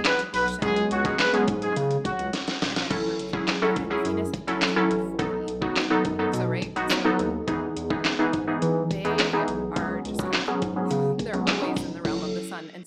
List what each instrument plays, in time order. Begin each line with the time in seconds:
Already playing: synth pluck E3 G#3 B3 D#4 G#4
0.05 horn section B3 B4, snare, clap, closed hi-hat
0.19 closed hi-hat
0.34 analog synth bass B1, horn section B3 B4, open hi-hat
0.48 closed hi-hat
0.62 analog synth bass C#2, synth pluck F#3 G#3 B3 C#4 G#4, horn section G#3 G#4, kick, closed hi-hat
0.76 closed hi-hat
0.91 analog synth bass C#2, horn section F#3 F#4, closed hi-hat
1.05 synth pluck F#3 G#3 B3 C#4 G#4, kick, closed hi-hat
1.19 horn section B3 B4, snare, clap, closed hi-hat
1.33 synth pluck F#3 G#3 B3 C#4 G#4, closed hi-hat
1.48 analog synth bass G#2, kick, closed hi-hat
1.62 horn section G#3 G#4, closed hi-hat
1.76 analog synth bass C#3, closed hi-hat
1.91 closed hi-hat
2.05 horn section F#3 F#4, kick, closed hi-hat
2.19 analog synth bass C#2, closed hi-hat
2.33 snare, closed hi-hat
2.47 snare, closed hi-hat
2.62 analog synth bass E1, snare, open hi-hat
2.76 snare, closed hi-hat
2.90 analog synth bass F#1, synth pluck F#3 C#4 E4 A4, kick, closed hi-hat, crash
3.19 analog synth bass F#1, closed hi-hat
3.33 synth pluck F#3 C#4 E4 G#4, kick
3.47 snare, clap, closed hi-hat
3.62 synth pluck F#3 C#4 E4 A4
3.76 analog synth bass C#2, kick, closed hi-hat
3.90 synth pluck F#3 C#4 E4 G#4
4.05 analog synth bass F#2, closed hi-hat
4.34 kick, closed hi-hat
4.47 analog synth bass F#1, synth pluck F#3 C#4 E4 A4, closed hi-hat
4.62 snare, clap, closed hi-hat
4.76 synth pluck F#3 C#4 E4 A4
4.91 analog synth bass A1, closed hi-hat
5.19 analog synth bass B1, synth pluck F#3 B3 D#4 A4, kick, closed hi-hat
5.48 analog synth bass B1, closed hi-hat
5.62 synth pluck F#3 B3 D#4 F#4, kick
5.76 snare, clap, closed hi-hat
5.90 synth pluck F#3 B3 D#4 A4
6.05 analog synth bass F#2, kick, closed hi-hat
6.19 synth pluck F#3 B3 D#4 A4
6.33 analog synth bass B2, closed hi-hat
6.62 kick, closed hi-hat
6.76 analog synth bass B1, synth pluck F#3 B3 D#4 F#4, closed hi-hat
6.90 snare, clap, closed hi-hat
7.05 synth pluck F#3 B3 D#4 A4
7.19 analog synth bass D#2, closed hi-hat
7.47 analog synth bass E2, synth pluck E3 B3 D#4 G#4, kick, closed hi-hat
7.76 analog synth bass E2, closed hi-hat
7.90 synth pluck E3 B3 D#4 G#4, kick
8.05 snare, clap, closed hi-hat
8.19 synth pluck E3 B3 D#4 G#4
8.33 analog synth bass G#2, kick, closed hi-hat
8.47 synth pluck E3 B3 D#4 G#4
8.62 analog synth bass E3, closed hi-hat
8.91 kick, closed hi-hat
9.05 analog synth bass E2, synth pluck E3 B3 D#4 G#4, closed hi-hat
9.19 snare, clap, closed hi-hat
9.33 synth pluck E3 B3 D#4 G#4
9.48 analog synth bass B1, closed hi-hat
9.76 analog synth bass C#2, synth pluck F#3 B3 C#4 G#4, kick, closed hi-hat
10.05 analog synth bass C#2, closed hi-hat
10.19 synth pluck F#3 B3 C#4 F#4, kick
10.33 snare, clap, closed hi-hat
10.47 synth pluck F#3 B3 C#4 G#4
10.62 analog synth bass G#2, kick, closed hi-hat
10.76 synth pluck F#3 B3 C#4 G#4
10.91 analog synth bass C#3, closed hi-hat
11.19 kick, closed hi-hat
11.33 analog synth bass C#2, synth pluck F#3 B3 C#4 G#4, closed hi-hat
11.47 snare, clap, closed hi-hat
11.62 synth pluck F#3 B3 C#4 D#4
11.76 analog synth bass E1, kick, open hi-hat
12.05 analog synth bass F#1, synth pluck F#3 C#4 E4 A4, kick, crash